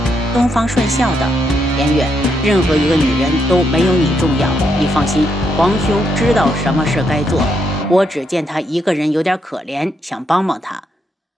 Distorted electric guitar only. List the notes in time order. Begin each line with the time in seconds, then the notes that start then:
Already playing: A#2 A#3
0.40 G2
0.76 C3 C4
1.49 C#3 C#4
2.23 C3 C4
2.62 F2 F3
2.99 C3 C4
4.58 G2 D3 G3
7.38 G2 D3
7.43 G3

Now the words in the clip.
东方顺笑道：“颜月，任何一个女人都没有你重要。你放心，皇兄知道什么事该做。我只见他一个人有点可怜，想帮帮他。”